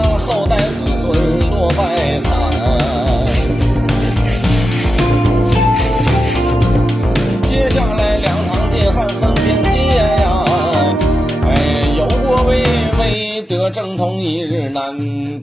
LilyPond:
<<
  \new Staff \with { instrumentName = "Clean electric guitar" } { \time 4/4 \key bes \major \tempo 4 = 110 r1 | r1 | r4 f'4 a'4 g'8 f'8~ | f'8 r2. r8 |
r4 ees'8 g'4. f'8 ees'8~ | ees'8 r2. r8 | }
  \new Staff \with { instrumentName = "Tonewheel organ" } { \time 4/4 \key bes \major << { r1 | r2 r8 bes''8 g''8 f''8 | r1 | r1 |
r1 | r1 | } \\ { <bes d' f' g'>1~ | <bes d' f' g'>2.~ <bes d' f' g'>8 r8 | <c' d' f' a'>1~ | <c' d' f' a'>2.~ <c' d' f' a'>8 <bes f' g' d''>8~ |
<bes f' g' d''>1~ | <bes f' g' d''>2.~ <bes f' g' d''>8 r8 | } >> }
  \new Staff \with { instrumentName = "Steel-string acoustic guitar" } { \time 4/4 \key bes \major <ees bes d' g'>4. <bes d' g'>8 <ees bes d' g'>4 <ees bes d' g'>4 | <bes d' g'>2 <ees bes d' g'>4 <ees bes d' g'>4 | <bes, f a d'>2 <bes, f a d'>4 <bes, f a d'>4 | <bes, f a d'>2 <bes, f a d'>4 <bes, f a d'>8 <ees g bes d'>8~ |
<ees g bes d'>2 <ees g bes d'>4 <ees g bes d'>4 | <ees g bes d'>2 <ees g bes d'>4 <ees g bes d'>4 | }
  \new Staff \with { instrumentName = "Analog synth bass" } { \clef bass \time 4/4 \key bes \major ees,8 ees,4. ees8 ees,4 d,8 | ees,8. d,8. c,4 bes,,8 g,,8 a,,8 | bes,,8 r16 bes,,8. a,,4 c,8 d,8 c,8 | bes,,8 r16 bes,,8. a,,4 bes,,8 f,8 ees,8~ |
ees,8 r16 ees,8. ees,4 d,8 f,8 g,8 | ees,8 r16 ees,8. ees,4 d,8 ees,8 bes,8 | }
  \new DrumStaff \with { instrumentName = "Drums" } \drummode { \time 4/4 <hh bd>8 hh16 bd16 <hh sn>8 <hh bd>8 <hh bd>8 <hh bd>8 <hh sn>8 hh8 | <hh bd>8 hh16 bd16 <hh sn>8 <hh bd sn>8 <hh bd>8 <hh bd>8 <hh sn>8 <hh bd>8 | <cymc hh bd>8 hh16 bd16 <hh sn>8 <hh bd>8 <hh bd>8 <hh bd>8 <hh sn>8 hh8 | <hh bd>8 hh16 bd16 <hh sn>8 <hh bd>8 <hh bd>8 <hh bd>8 <hh sn>8 <hh bd>8 |
<hh bd>8 hh16 bd16 <hh sn>8 <hh bd>8 <hh bd>8 <hh bd>8 <hh sn>8 hh8 | <hh bd>8 hh16 bd16 <hh sn>8 <hh bd sn>8 <hh bd>8 <hh bd>8 <hh sn>8 <hho bd>8 | }
>>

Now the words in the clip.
后代子孙落败惨。接下来两唐晋汉分边界呀，哎，有国为为得正统一日难。